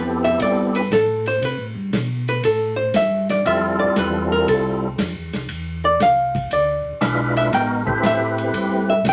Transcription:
Already playing: tonewheel organ F2 B3 C4 E4 G4 A4, hollow-body jazz guitar B4
0.24 hollow-body jazz guitar E5, ride
0.39 tonewheel organ G2, hollow-body jazz guitar D5, kick, ride
0.75 hollow-body jazz guitar B4, ride
0.91 tonewheel organ A2, hollow-body jazz guitar A4, kick, snare, hi-hat pedal, ride
1.26 hollow-body jazz guitar C5, ride
1.42 tonewheel organ C3, hollow-body jazz guitar B4, kick, ride
1.58 tonewheel organ A2
1.75 tonewheel organ G2
1.93 tonewheel organ B2, kick, snare, hi-hat pedal, ride
2.28 hollow-body jazz guitar B4, ride
2.43 tonewheel organ A2, hollow-body jazz guitar A4, kick, ride
2.76 hollow-body jazz guitar C5
2.94 tonewheel organ G2, hollow-body jazz guitar E5, kick, snare, hi-hat pedal, ride
3.29 hollow-body jazz guitar D5, snare, ride
3.45 tonewheel organ F2 G3 C4 E4 F4 A4, hollow-body jazz guitar E5, kick, ride
3.79 tonewheel organ F2, hollow-body jazz guitar D5
3.96 tonewheel organ E2, hollow-body jazz guitar B4, kick, snare, hi-hat pedal, ride
4.32 hollow-body jazz guitar A#4
4.47 tonewheel organ C2, hollow-body jazz guitar A4, kick, ride
4.98 tonewheel organ F2, kick, snare, hi-hat pedal, ride
5.15 tonewheel organ E2
5.32 tonewheel organ C2, snare, ride
5.49 tonewheel organ E2, kick, ride
5.85 hollow-body jazz guitar D5
6.00 tonewheel organ C2, hollow-body jazz guitar F5, kick, snare, hi-hat pedal, ride
6.35 kick, ride
6.50 tonewheel organ D2, hollow-body jazz guitar D5, kick, ride
6.85 tonewheel organ D2
7.01 tonewheel organ B1 G#3 D4 E4 F4 B4, kick, snare, hi-hat pedal, ride
7.37 hollow-body jazz guitar E5, ride
7.51 tonewheel organ A1 G#3 B3 D#4 F#4 A#4, hollow-body jazz guitar G5, kick, snare, ride
7.85 tonewheel organ A3 C4 E4 G4 B4, kick
8.02 tonewheel organ A2, kick, snare, hi-hat pedal, ride
8.06 hollow-body jazz guitar E5
8.38 ride
8.53 tonewheel organ G2, kick, ride
8.90 hollow-body jazz guitar E5
9.04 tonewheel organ C3, kick, snare, hi-hat pedal, ride
9.09 hollow-body jazz guitar G5

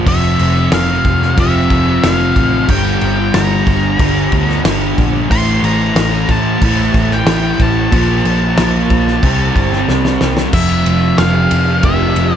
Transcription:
0.06 picked electric bass F1, distorted electric guitar F2 C3 F3, lead electric guitar E5, kick, crash
0.39 picked electric bass F1, crash
0.72 picked electric bass F1, lead electric guitar F5, snare, crash
1.05 picked electric bass F2, kick, crash
1.22 snare
1.37 picked electric bass F1, distorted electric guitar F2 C3 F3, lead electric guitar E5, kick, crash
1.70 picked electric bass F1, kick, crash
2.03 picked electric bass F1, lead electric guitar F5, snare, crash
2.36 picked electric bass A1, kick, crash
2.69 picked electric bass G1, distorted electric guitar G2 D3 G3, lead electric guitar G5, kick, crash
3.01 picked electric bass G1, crash
3.34 picked electric bass G1, lead electric guitar A#5, snare, crash
3.67 picked electric bass G1, kick, crash
3.99 picked electric bass G1, distorted electric guitar G2 D3 G3, kick, crash
4.32 picked electric bass D2, kick, crash
4.49 snare
4.65 picked electric bass G1, snare, crash
4.98 picked electric bass A#1, kick, crash
5.30 picked electric bass A1, distorted electric guitar A2 E3 A3, lead electric guitar C6, kick, crash
5.63 picked electric bass A1, lead electric guitar A#5, crash
5.96 picked electric bass A1, snare, crash
6.29 picked electric bass A2, lead electric guitar A5, kick, crash
6.62 picked electric bass A1, distorted electric guitar A2 E3 A3, kick, crash
6.94 picked electric bass A1, kick, crash
7.11 lead electric guitar G5, snare
7.26 picked electric bass A1, snare, crash
7.60 picked electric bass A1, lead electric guitar A5, kick, crash
7.91 picked electric bass A#1, distorted electric guitar A#2 F3 A#3, kick, crash
8.25 picked electric bass A#1, crash
8.57 picked electric bass A#1, snare, crash
8.90 picked electric bass A#1, kick, crash
9.07 snare
9.23 picked electric bass C2, distorted electric guitar C3 G3 C4, kick, crash
9.56 picked electric bass G1, kick, crash
9.72 snare
9.88 picked electric bass C2, snare
10.05 snare
10.21 picked electric bass C2, snare
10.37 snare
10.53 picked electric bass F1, distorted electric guitar F2 C3 F3, lead electric guitar E5, kick, crash
10.85 picked electric bass F1, ride
11.18 picked electric bass F1, lead electric guitar F5, snare, ride
11.51 picked electric bass F2, ride
11.83 picked electric bass F1, distorted electric guitar F2 C3 F3, lead electric guitar E5, kick, ride
12.16 picked electric bass F1, ride

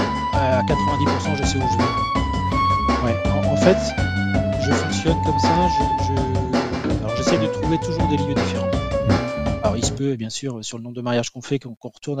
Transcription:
Already playing: violin B5
0.05 fingered electric bass D2
0.15 snare, closed hi-hat
0.33 fingered electric bass F#2, violin A5, kick, closed hi-hat
0.51 fingered electric bass G2, closed hi-hat
0.69 violin B5, kick, closed hi-hat
0.78 fingered electric bass G2
0.88 kick, snare, closed hi-hat
0.97 fingered electric bass F#2
1.06 snare, closed hi-hat
1.24 fingered electric bass G2, violin G5, closed hi-hat
1.42 fingered electric bass F#2, kick, closed hi-hat
1.60 violin A5, kick, closed hi-hat
1.70 fingered electric bass F#2
1.79 violin C#6, snare, closed hi-hat
1.87 fingered electric bass A1
1.97 kick, closed hi-hat
2.15 fingered electric bass C#2, violin B5, kick, snare, closed hi-hat
2.33 fingered electric bass F#2, kick, closed hi-hat
2.52 violin C#6, kick, closed hi-hat
2.60 fingered electric bass F#2
2.70 kick, closed hi-hat
2.79 fingered electric bass C#2
2.88 snare, closed hi-hat
3.06 fingered electric bass F#2, violin D5, closed hi-hat
3.24 fingered electric bass G2, kick, closed hi-hat
3.43 violin E5, kick, closed hi-hat
3.52 fingered electric bass G2
3.61 snare, closed hi-hat
3.70 fingered electric bass D2
3.80 snare, closed hi-hat
3.89 violin G5
3.97 fingered electric bass F#2, violin F#5, kick, snare, closed hi-hat
4.16 fingered electric bass G2, closed hi-hat
4.34 violin E5, kick, closed hi-hat
4.43 fingered electric bass G2
4.53 kick, closed hi-hat
4.62 fingered electric bass F#2, violin F#5
4.71 snare, closed hi-hat
4.89 fingered electric bass G2, violin G5, snare, closed hi-hat
5.07 fingered electric bass F#2, violin A5, kick, closed hi-hat
5.25 kick, closed hi-hat
5.35 fingered electric bass F#2
5.43 snare, closed hi-hat
5.53 fingered electric bass C#2
5.62 kick, closed hi-hat
5.80 fingered electric bass E2, kick, closed hi-hat
5.98 fingered electric bass F#2, kick, closed hi-hat
6.17 kick, closed hi-hat
6.26 fingered electric bass F#2
6.35 kick, closed hi-hat
6.44 fingered electric bass E2
6.53 snare, closed hi-hat
6.71 fingered electric bass E2, snare
6.84 floor tom
6.90 fingered electric bass A1, kick, closed hi-hat
7.08 violin D5, closed hi-hat
7.17 fingered electric bass E2
7.26 violin C#5, snare, closed hi-hat
7.36 fingered electric bass A2
7.45 violin B4, closed hi-hat
7.54 fingered electric bass G1
7.63 violin A4, kick, snare, closed hi-hat
7.81 fingered electric bass A1, violin B4, closed hi-hat
7.99 fingered electric bass F#2, violin A4, kick, closed hi-hat
8.18 violin B4, closed hi-hat
8.27 fingered electric bass A1
8.36 fingered electric bass F#2, snare, closed hi-hat
8.54 violin C#5, closed hi-hat
8.73 fingered electric bass B1, violin D5, kick, closed hi-hat
8.91 violin C#5, kick, closed hi-hat
9.00 fingered electric bass B1
9.09 violin D5, snare, closed hi-hat
9.18 fingered electric bass B2
9.28 closed hi-hat
9.37 fingered electric bass D2
9.46 kick, closed hi-hat
9.64 fingered electric bass F#2, kick, closed hi-hat
9.83 fingered electric bass A1, kick, closed hi-hat

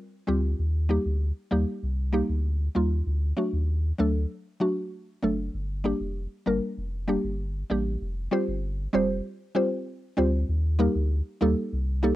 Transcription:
0.27 sub bass D2, synth pluck G3 C4 F4 G4
0.59 sub bass D#2
0.89 synth pluck G3 A#3 D#4 G4
1.05 sub bass D2
1.51 sub bass D#2, synth pluck G3 A#3 D#4 G4
1.83 sub bass C2
2.13 synth pluck G3 A#3 D#4 G4
2.29 sub bass D2
2.75 sub bass D#2, synth pluck G3 A#3 D#4 F4
3.06 sub bass D2
3.37 synth pluck F#3 A3 D4 F#4
3.53 sub bass D#2
3.98 sub bass D2, synth pluck F#3 A3 D4 A4
4.60 synth pluck F#3 A3 D4 F#4
5.23 sub bass F#1, synth pluck F#3 A3 D4 A4
5.54 sub bass G1
5.84 synth pluck G3 A#3 D4 G4
6.00 sub bass F1
6.46 sub bass G1, synth pluck G3 A#3 D4 A#4
6.78 sub bass F1
7.08 synth pluck G3 A#3 D4 G4
7.24 sub bass G1
7.70 sub bass A1, synth pluck G3 A#3 D4 G4
8.01 sub bass F1
8.31 synth pluck G3 C4 F4 G4 C5
8.48 sub bass G1
8.93 sub bass F1, synth pluck G3 C4 F4 G4 C5
9.55 synth pluck G3 C4 F4 G4 C5
10.17 sub bass D2, synth pluck G3 C4 F4 G4 C5
10.49 sub bass D#2
10.79 synth pluck G3 A#3 D#4 G4 A#4
10.95 sub bass D2
11.41 sub bass D#2, synth pluck G3 A#3 D#4 G4 A4
11.72 sub bass C2
12.03 synth pluck G3 A#3 D#4 G4 A4

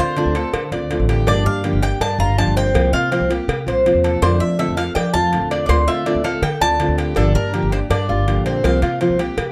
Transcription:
0.00 upright bass D3, nylon-string guitar A3 C4 F4, cuban tres F4 C5
0.17 nylon-string guitar D3 A3 C4 F4, cuban tres D4, cowbell
0.25 upright bass D2
0.35 nylon-string guitar A3 C4 F4, cuban tres A4, cowbell
0.53 upright bass D3, muted nylon-string guitar stroke, cowbell
0.72 upright bass D2, nylon-string guitar A3 C4 F4, cuban tres D5, cowbell
0.90 nylon-string guitar D3 A3 C4 F4, cowbell
1.00 upright bass A1
1.09 cuban tres G4, cowbell
1.27 upright bass G1, nylon-string guitar D3 F3 A#3 D4 G4, cuban tres D4 D5, cowbell
1.45 upright bass G2, nylon-string guitar A#3 G4, cuban tres F5
1.64 nylon-string guitar D3 F3 A#3 D4 G4, cuban tres G4, cowbell
1.73 upright bass G1
1.82 nylon-string guitar A#3 D4 G4, cuban tres G5, cowbell
2.00 upright bass G2, cuban tres D4 A5, muted nylon-string guitar stroke, cowbell
2.19 upright bass G1, nylon-string guitar A#3 D4 G4, cuban tres F4 A#5
2.37 nylon-string guitar D3 F3 A#3 D4 G4, cuban tres A5, cowbell
2.47 upright bass G1
2.57 cuban tres C4 G5, cowbell
2.74 upright bass C2, nylon-string guitar C3 F3 A#3 C4 F4, cowbell
2.93 upright bass C3, nylon-string guitar A#3 C4 F4, cuban tres F4 F5, cowbell
3.11 nylon-string guitar C3 F3 A#3 C4 F4, cuban tres C4, cowbell
3.20 upright bass C2
3.30 nylon-string guitar A#3 C4 F4, cuban tres G4, cowbell
3.48 upright bass C3, muted nylon-string guitar stroke, cowbell
3.66 upright bass C2, nylon-string guitar A#3 C4 F4, cuban tres C5, cowbell
3.85 nylon-string guitar C3 F3 A#3 C4 F4, cowbell
3.94 upright bass E2
4.04 cuban tres A4, cowbell
4.22 upright bass F2, nylon-string guitar D3 A3 C4 F4, cuban tres D4 C5, cowbell
4.40 upright bass F3, nylon-string guitar A3 C4 F4, cuban tres E5
4.59 nylon-string guitar D3 A3 C4 F4, cuban tres A4 E5, cowbell
4.68 upright bass F2
4.77 nylon-string guitar A3 C4 F4, cuban tres F5, cowbell
4.95 upright bass F3, cuban tres D4 G5, muted nylon-string guitar stroke, cowbell
5.14 upright bass F2, nylon-string guitar A3 C4 F4, cuban tres F4 A5
5.33 nylon-string guitar D3 A3 C4 F4, cowbell
5.41 upright bass E2
5.51 cuban tres D4, cowbell
5.66 upright bass D2, nylon-string guitar D3 A3, cuban tres C5 D5, cowbell
5.70 nylon-string guitar C4 F4
5.87 upright bass D3, nylon-string guitar A3 C4 F4, cuban tres F4 E5, cowbell
6.06 nylon-string guitar D3 A3 C4 F4, cuban tres D4, cowbell
6.15 upright bass D2
6.24 nylon-string guitar A3 C4 F4, cuban tres A4 F5, cowbell
6.42 upright bass D3, cuban tres G5, cowbell
6.60 upright bass D2, nylon-string guitar A3 C4 F4, cuban tres D5 A5, cowbell
6.80 nylon-string guitar D3 A3 C4 F4, cowbell
6.88 upright bass D2
6.98 cuban tres G4, cowbell
7.16 upright bass G1, nylon-string guitar D3 F3 A#3 D4 G4, cuban tres D4 A4, cowbell
7.34 upright bass G2, nylon-string guitar A#3 D4 G4, cuban tres A#4
7.53 nylon-string guitar D3 F3 A#3 D4 G4, cuban tres G4, cowbell
7.62 upright bass G1
7.72 nylon-string guitar A#3 D4 G4, cuban tres C5, cowbell
7.90 upright bass G2, cuban tres D4 D5, muted nylon-string guitar stroke, cowbell
8.09 upright bass G1, nylon-string guitar A#3 D4 G4, cuban tres F4
8.27 nylon-string guitar D3 F3 A#3 D4 G4, cowbell
8.36 upright bass A#1
8.46 cuban tres C4, cowbell
8.64 upright bass C2, nylon-string guitar C3 F3 A#3 C4 F4, cuban tres F5, cowbell
8.82 upright bass C3, nylon-string guitar A#3 C4 F4, cuban tres F4, cowbell
9.01 nylon-string guitar C3 F3 A#3 C4 F4, cuban tres C4, cowbell
9.10 upright bass C2
9.19 nylon-string guitar A#3 C4 F4, cuban tres G4, cowbell
9.37 upright bass C3, muted nylon-string guitar stroke, cowbell

